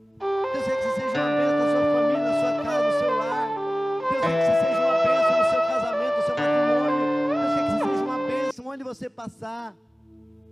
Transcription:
0.22 G4
0.44 C5
1.15 D3 D5
2.14 E5
2.61 D5
3.08 C5
3.31 A4
3.48 A4
3.56 G4
4.03 C5
4.23 E3 E5
5.93 D5
6.37 D3 D5
6.89 C5
7.35 E5
7.84 G4
8.09 C5

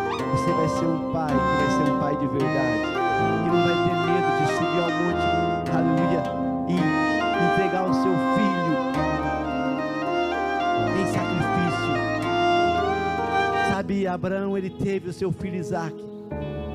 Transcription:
Already playing: D#3 D#4 F4 G4 G5
0.05 A#4
0.13 D#6
0.19 C3 C5 D#5 C6
0.24 C5
0.34 C5
0.42 C5
0.47 G3 C5
0.57 C5
0.65 C5
0.72 C4 C5
0.81 C5
0.88 C5
1.29 C3 C4 C5
1.59 G3
1.84 C4
2.32 F4
2.39 D#3 D#4 F4 D#5
2.83 F4 F5
2.94 G4 G5
3.01 F4
3.08 G4 A#4
3.48 F4
3.53 F5
3.89 F4
3.94 F5
4.02 G4
4.07 G5
4.43 D#4
4.49 D#5
4.56 F4
4.62 F5
4.85 D#4 F4 D#5
4.89 D#4
5.06 G4
5.11 F4
5.16 F5
5.66 C3 C4
5.72 C5
5.97 G3
6.25 C4
6.72 F4
6.77 D#3 D#4 D#5
7.19 F4 F5
7.33 G4 G5
7.82 D#4
7.87 C4 C5
8.68 C4
8.94 D#3 D#4 D#5
9.22 D#4 G5
9.47 C4 F5
9.64 C4
9.78 D#4 F4 D#5
10.02 F4 G4 F5
10.10 F4
10.32 G4 A#4 G5
10.39 G4
10.55 G4
10.60 F4 F5
10.87 D#4 D#5
11.14 F3 F4 F5
11.40 G4 A#4 G5
11.47 G4
11.67 F4 F5
11.72 G4
11.76 F4
11.95 D#4 D#5
12.00 D#4
12.21 F3 F4 F5
12.25 F4
12.63 F4
12.75 G4 G5
12.79 G4
13.18 A#4
13.30 G4 G5
13.53 G5 A#5
13.60 G4

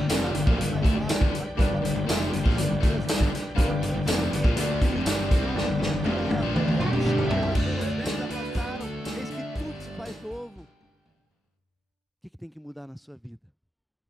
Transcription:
Already playing: D4 G4 B4 G5
0.09 F1 F2 C3 F3 D4 G4 B4 D5, snare, closed hi-hat, tambourine
0.33 G1 G2 D3 D4 G4 B4 F5, closed hi-hat
0.47 A#1 A#2 F3, kick
0.56 G1 G2 D3 D4 G4 B4 F5
0.61 closed hi-hat
0.70 G1 G2 D3
0.82 D2 D3 A3, kick, closed hi-hat
0.95 G1 G2 D3
1.07 D4 G4 B4 D5, muted overdriven electric guitar stroke, snare, closed hi-hat, tambourine
1.11 muted fingered electric bass stroke
1.20 G1 G2 D3, kick
1.32 muted overdriven electric guitar stroke, muted fingered electric bass stroke, closed hi-hat
1.57 G1 G2 D3 D4 G4 B4 D5, kick, closed hi-hat
1.69 G1 G2 D3
1.82 G1 G2 D3, closed hi-hat
1.95 G1 G2 D3
2.06 F1 F2 C3 F3 D4 G4 B4 E5, snare, closed hi-hat, tambourine
2.31 G1 G2 D3 D4 G4 B4 D5, closed hi-hat
2.44 A#1 A#2 F3, kick
2.56 G1 G2 D3 D4 G4 B4 D5, closed hi-hat
2.68 G1 G2 D3
2.80 D2 D3 A3, kick, closed hi-hat
2.93 G1 G2 D3
3.05 D4 G4 B4 D5, muted overdriven electric guitar stroke, muted fingered electric bass stroke, closed hi-hat, tambourine
3.10 snare
3.18 G1 G2 D3, kick
3.31 muted overdriven electric guitar stroke, muted fingered electric bass stroke, closed hi-hat
3.36 snare
3.55 G1 G2 D3 D4 G4 B4 F5, kick, closed hi-hat
3.59 G4 D5 G5
3.68 G1 G2 D3
3.81 G1 G2 D3, closed hi-hat
3.94 G1 G2 D3
4.06 F1 F2 C3 F3 D4 G4 B4 D5, snare, closed hi-hat, tambourine
4.31 G1 G2 D3 D4 G4 B4 D5, closed hi-hat
4.44 A#1 A#2 F3, kick
4.55 D2 D3 A3 D4 G4 B4 D5, closed hi-hat
4.81 G1 G2 D3, kick, closed hi-hat
4.92 F1 F2 C3
5.04 G1 G2 D3 G3 D4 G4 B4 D5, snare, closed hi-hat, tambourine
5.30 C2 C3 G3 C4, kick, snare, closed hi-hat
5.54 G1 G2 D3 D4 G4 B4 D5, snare
5.68 G1 G2 D3
5.80 G1 G2 D3, snare
5.92 G1 G2 D3
6.03 F1 F2 C3 F3 D4 G4 B4 D5, high tom
6.28 G1 G2 D3 D4 G4 B4 D5, high tom
6.42 A#1 A#2 F3
6.53 D2 D3 A3 D4 G4 B4 D5, mid tom
6.68 mid tom
6.79 G1 G2 D3 G4, mid tom
6.91 F1 F2 C3, mid tom
7.04 G1 G2 D3 G3 D4 G4 B4 D5, mid tom
7.18 floor tom
7.28 C2 C3 G3 C4 E5, floor tom
7.43 floor tom
7.54 D2 D3 A3 D4 D5, kick, crash
7.79 D2 D5, closed hi-hat
8.03 D2 D3 A3 D4, snare, closed hi-hat, tambourine
8.29 D2 D3 A3 D4 B4, closed hi-hat
8.54 F#2 D3 A3 D4 B4, kick, closed hi-hat
8.80 D2 A4, closed hi-hat
9.05 D2 D3 A3 D4, snare, closed hi-hat, tambourine
9.30 D3 A3 D4 E5, closed hi-hat
9.55 G1 G2 D3 G3 D5, kick, closed hi-hat
9.79 G1, closed hi-hat
10.04 G1 G2 D3 G3 D5, snare, closed hi-hat, tambourine
10.30 G1 G2 D3 G3 G5, kick, closed hi-hat
10.55 B1 G2 D3 G3, kick, snare
10.81 G1, high tom
11.05 G1 G2 D3 G3, mid tom
11.18 mid tom
11.30 G2 D3 G3, floor tom
11.44 floor tom

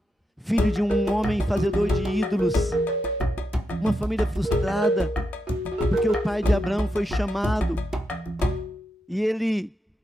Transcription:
0.58 G#4, bombo low, cowbell, djembe slap, djembe tone, high conga, djembe bass, low conga
0.76 bombo rim
0.90 A#4, cowbell, djembe tone
1.07 bombo rim, cowbell, djembe slap, djembe tone
1.24 bombo rim, djembe slap, low conga
1.40 cowbell, djembe tone
1.56 F#4, bombo low, djembe slap, high conga
1.73 bombo rim, cowbell, djembe tone, high conga
1.81 F#4
1.89 G#4, cowbell, djembe slap, djembe bass, low conga
2.05 F#4, djembe slap
2.23 bombo rim, cowbell
2.39 A#4, djembe tone
2.54 G#4, bombo low, cowbell, djembe slap, high conga, djembe bass, low conga
2.72 A#4, bombo rim, high conga
2.87 C#5, cowbell
3.04 C#5, bombo rim, cowbell, djembe slap, djembe tone
3.20 bombo rim, djembe slap, djembe tone, djembe bass, low conga
3.38 cowbell, djembe tone
3.53 bombo low, djembe slap, high conga
3.69 bombo rim, cowbell, djembe tone, high conga
3.86 cowbell, low conga
4.03 djembe slap, djembe tone
4.19 bombo rim, cowbell, djembe tone
4.35 djembe tone
4.45 A#4
4.51 G#4, bombo low, cowbell, djembe slap, high conga, djembe bass, low conga
4.68 bombo rim, high conga
4.75 C#5
4.82 A#4, cowbell
5.00 bombo rim, cowbell, djembe slap, djembe tone
5.16 bombo rim, djembe slap, djembe bass, low conga
5.33 cowbell
5.47 F#4, bombo low, djembe slap, high conga
5.65 cowbell, high conga, djembe tone
5.71 F#4
5.78 G#4, cowbell, djembe tone, djembe bass, low conga
5.93 A#4
5.97 djembe slap
6.09 G#4
6.14 bombo rim, djembe slap
6.31 djembe tone
6.43 F#4, cowbell, djembe tone, low conga
6.47 bombo rim, bombo low, djembe slap, djembe bass
6.63 bombo rim, high conga
6.79 cowbell, djembe tone
6.96 bombo rim, cowbell, djembe slap, djembe tone
7.11 bombo rim, djembe slap, djembe tone, high conga, djembe bass
7.28 cowbell, high conga
7.44 bombo low, djembe slap, djembe tone
7.61 bombo rim, cowbell, djembe tone, high conga
7.77 cowbell, djembe slap, djembe bass, low conga
7.93 djembe slap, low conga
8.10 bombo rim, cowbell, high conga
8.26 bombo rim, djembe tone, high conga
8.42 F#4, bombo low, cowbell, djembe slap, djembe bass, low conga

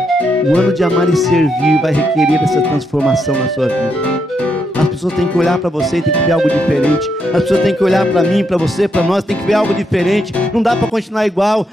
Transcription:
0.08 F5
0.19 B2 F#3 B3 D#4 F#4 D#5
0.43 C5
0.54 B2 F#3 B3 D#4 F#4 B4
0.78 G#4
0.89 B2 F#3 B3 D#4 F#4 A4
1.11 B3 D#4 F#4
1.23 B2 F#3 B3 D#4 F#4 A5
1.47 F#5
1.59 E3 G3 B3 F#4 G5
1.82 B4
1.94 E3 G3 B3 F#4 E5
2.16 G5
2.29 E3 G3 B3 F#4 F#5
2.51 G3 B3 F#4
2.64 E3 G3 B3 F#4
3.00 D3 G3 C4 D4 G4 E5
3.22 D5
3.33 D3 G3 C4 D4 G4
3.58 C5
3.69 D3 G3 C4 D4 G4
3.90 C4 D4 G4 A4
4.03 D3 G3 C4 D4 G4
4.28 B4
4.38 G2 D3 F#3 B3 D4 G4
4.74 G2 D3 F#3 B3 D4 G4
5.09 G2 D3 F#3 B3 D4 G4
5.30 F#3 B3 D4 G4
5.43 G2 D3 F#3 B3 D4 G4
5.79 A2 E3 G3 C4 E4 A4 E5
6.02 D5
6.13 A2 E3 G3 C4 E4 A4
6.37 C5
6.49 A2 E3 G3 C4 E4 A4
6.70 G3 C4 E4 A4
6.74 B4
6.83 A2 E3 G3 C4 E4 A4
7.20 B2 F#3 A3 D#4 F#4 B4
7.32 B4
7.44 C5
7.53 B2 F#3 A3 D#4 F#4
7.77 B4
7.89 B2 F#3 A3 D#4 F#4 C5
8.11 A3 D#4 F#4 C5
8.24 B2 F#3 A3 D#4 F#4
8.58 A2 E3 G3 C4 E4 A4
8.93 A2 E3 G3 C4 E4 A4
9.28 A2 E3 G3 C4 E4 A4
9.50 G3 C4 E4 A4
9.64 A2 E3 G3 C4 E4 A4
9.98 F#2 C3 E3 A3 E4 F#4
10.33 F#2 C3 E3 A3 E4 F#4
10.68 F#2 C3 E3 A3 E4 F#4

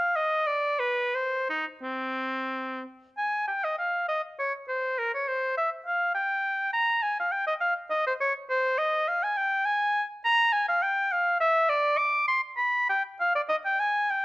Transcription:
Already playing: F5
0.16 D#5
0.47 D5
0.80 B4
1.15 C5
1.50 D#4
1.83 C4
3.18 G#5
3.48 G5
3.64 D#5
3.78 F5
4.09 D#5
4.39 C#5
4.68 C5
4.98 A#4
5.14 C#5
5.28 C5
5.57 E5
5.87 F5
6.15 G5
6.73 A#5
7.03 G#5
7.20 F5
7.32 G5
7.47 D#5
7.61 F5
7.90 D#5
8.07 C5
8.21 C#5
8.50 C5
8.78 D#5
9.08 F5
9.23 G#5
9.37 G5
9.66 G#5
10.25 A#5
10.52 G#5
10.68 F5
10.82 G5
11.12 F5
11.40 E5
11.69 D5
11.98 D6
12.28 C6
12.58 B5
12.89 G5
13.20 F5
13.35 D5
13.49 D#5
13.66 G5
13.80 G#5
14.10 G5

